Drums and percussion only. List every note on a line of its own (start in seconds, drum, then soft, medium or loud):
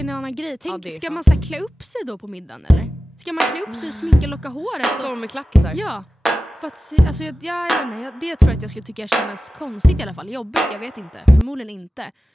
1.27 kick medium
2.70 kick loud
3.41 clap medium
4.13 kick medium
4.84 clap loud
5.56 kick loud
6.26 clap medium
6.98 kick medium
7.70 clap medium
8.42 kick loud
9.13 clap medium
9.85 kick medium
10.57 clap loud
11.28 kick loud